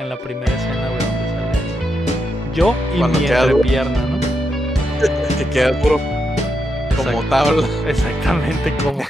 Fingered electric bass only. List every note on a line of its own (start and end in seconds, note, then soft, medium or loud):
0.46 0.97 A1 medium
1.00 1.77 A1 medium
1.81 2.09 E2 loud
2.07 2.58 A1 medium
2.61 3.11 B1 loud
3.16 3.92 B1 loud
3.95 4.24 D2 loud
4.23 4.72 C#2 loud
4.76 5.26 D2 loud
5.30 6.06 D2 loud
6.11 6.38 A1 loud
6.38 6.88 A#1 medium
6.91 7.41 A1 loud
7.46 7.96 A1 loud
7.98 8.23 G1 loud
8.25 8.50 D2 loud
8.53 8.77 B1 medium
8.79 8.92 A1 medium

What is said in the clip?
en la primera escena, güey, donde sale ella. Yo y Cuando mi queda duro. entrepierna, ¿no? Mm, Que queda duro Exact- como tabla. exactamente como